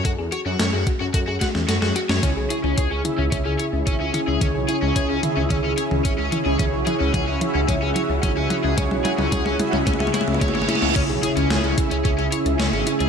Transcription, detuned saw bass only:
\new Staff \with { instrumentName = "Detuned saw bass" } { \clef bass \time 4/4 \key cis \minor \tempo 4 = 110 fis,16 e,16 r16 fis,16 fis,16 fis,16 r16 fis,16 fis,16 fis,16 r16 e,16 fis,16 fis,16 r16 fis,16 | cis,16 b,,16 r16 cis,16 cis,16 cis,16 r16 cis,16 cis,16 cis,16 r16 cis,16 gis,,16 cis,16 r16 cis,16 | cis,16 b,,16 r16 cis,16 cis,16 cis,16 r16 cis,16 cis,16 cis,16 r16 cis,16 gis,,16 cis,16 r16 cis,16 | cis,16 b,,16 r16 cis,16 cis,16 cis,16 r16 cis,16 cis,16 cis,16 r16 cis,16 gis,,16 cis,16 r16 cis,16 |
cis,16 b,,16 r16 cis,16 cis,16 cis,16 r16 cis,16 cis,16 cis,16 r16 cis,16 cis,16 gis,,16 r16 cis,16 | cis,16 b,,16 r16 cis,16 cis,16 cis,16 r16 cis,16 cis,16 cis,16 r16 cis,16 cis,16 gis,,16 r16 cis,16 | }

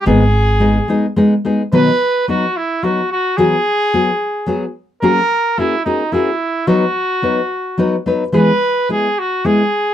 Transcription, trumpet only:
\new Staff \with { instrumentName = "Trumpet" } { \time 3/4 \key gis \minor \tempo 4 = 109 gis'2 r4 | \key b \major b'4 fis'8 e'8 fis'8 fis'8 | gis'2~ gis'8 r8 | ais'4 e'8 dis'8 e'4 |
fis'2~ fis'8 r8 | b'4 gis'8 fis'8 gis'4 | }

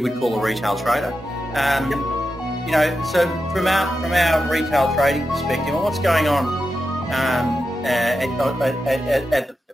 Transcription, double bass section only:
\new Staff \with { instrumentName = "Double bass section" } { \clef bass \time 2/4 \key b \major \tempo 4 = 103 b,,2 | ais,,2 | b,,4 e,,4 | dis,2 |
e,,2 | fis,,2 | e,,4 fis,,4 | b,,4. r8 | }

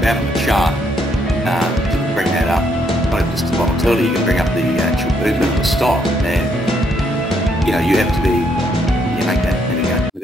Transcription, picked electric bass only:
\new Staff \with { instrumentName = "Picked electric bass" } { \clef bass \time 4/4 \key e \major \tempo 4 = 190 cis,8 cis,8 cis,8 cis,8 cis,8 cis,8 cis,8 cis,8 | cis,8 b,8 b,8 cis,8 cis4 fis,8 dis,8 | e,,8 e,,8 e,,8 e,,8 e,,8 e,,8 e,,8 e,,8 | b,,8 a,8 a,8 b,,8 b,4 e,8 c,8 |
cis,8 cis,8 cis,8 cis,8 cis,8 cis,8 cis,8 cis,8 | cis,8 b,8 b,8 cis,8 cis4 fis,8 dis,8 | e,,8 e,,8 e,,8 e,,8 e,,8 e,,8 e,,8 a,,8 | b,,8 a,8 a,8 b,,8 b,4 e,8 b,,8 | }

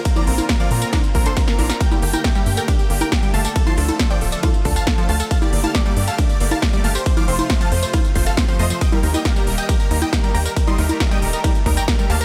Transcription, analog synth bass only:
\new Staff \with { instrumentName = "Analog synth bass" } { \clef bass \time 4/4 \key g \minor \tempo 4 = 137 r8 bes,,8 r8 bes,8 r8 bes,,8 r8 bes,,8 | r8 g,,8 r8 g,8 r8 g,,8 r8 g,,8 | r8 d,8 r8 d,,8 r8 d,8 r8 d,8 | r8 g,,8 r8 g,8 r8 g,,8 r8 g,,8 |
r8 f,,8 r8 f,8 r8 f,,8 r8 f,8 | r8 ees,8 r8 ees,,8 r8 ees,8 r8 ees,8 | r8 ees,8 r8 ees,,8 r8 ees,8 r8 ees,8 | }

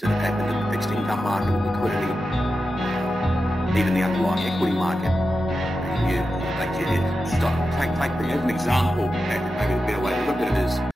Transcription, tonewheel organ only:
\new Staff \with { instrumentName = "Tonewheel organ" } { \time 4/4 \key gis \minor \tempo 4 = 66 << { <b' gis'' dis'''>1 | <cis'' ais''>1 | <dis'' gis''>1 | } \\ { fis''1~ | fis''1~ | fis''1 | } >> }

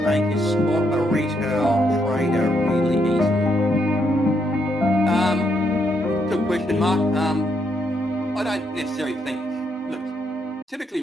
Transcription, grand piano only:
\new Staff \with { instrumentName = "Grand piano" } { \time 3/4 \key aes \major \tempo 4 = 105 << { ees''2. | f''2 c''4 | ees''2. | f''2 c''4 |
<aes, aes c' ees' aes' ees''>2.~ | <aes, aes c' ees' aes' ees''>2. | } \\ { aes,16 ees'16 aes16 c''16 ees16 ees'16 aes16 c''16 ees16 ees'16 aes16 c''16 | aes,16 c'16 aes16 c''16 f16 c'16 aes16 c''16 f16 c'16 aes16 c''16 | aes,16 ees'16 c'16 c''16 ees16 ees'16 c'16 c''16 ees16 ees'16 c'16 c''16 | g,16 ees'16 bes16 ees''16 g16 ees'16 bes16 ees''16 g16 ees'16 bes16 ees''16 |
r2. | r2. | } >> }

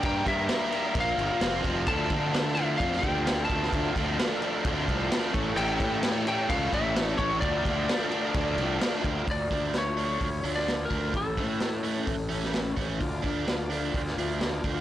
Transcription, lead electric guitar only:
\new Staff \with { instrumentName = "Lead electric guitar" } { \time 4/4 \key d \minor \tempo 4 = 130 g''8 e''4. f''4. r8 | a''4. e''8 f''8 g''4 a''8~ | a''8 r2. r8 | g''4. g''8 f''8 e''4 cis''8 |
d''2. r4 | d''4 cis''4~ \tuplet 3/2 { cis''4 d''8~ d''8 bes'4 } | a'2.~ a'8 r8 | r1 | }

